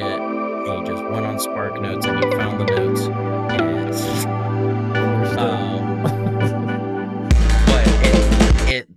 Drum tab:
RD |----------------|----------------|----------------|----------------|
HH |----------------|----------------|----------------|----------------|
SD |----------------|----------------|----------------|----------------|
BD |----------------|----------------|----------------|----------------|

RD |----------------|x-x-x-xxxxxxx-xx|
HH |----------------|xxxxx-x-x-xxx-x-|
SD |----------------|-o--o-o-oo-oo---|
BD |----------------|o------------o--|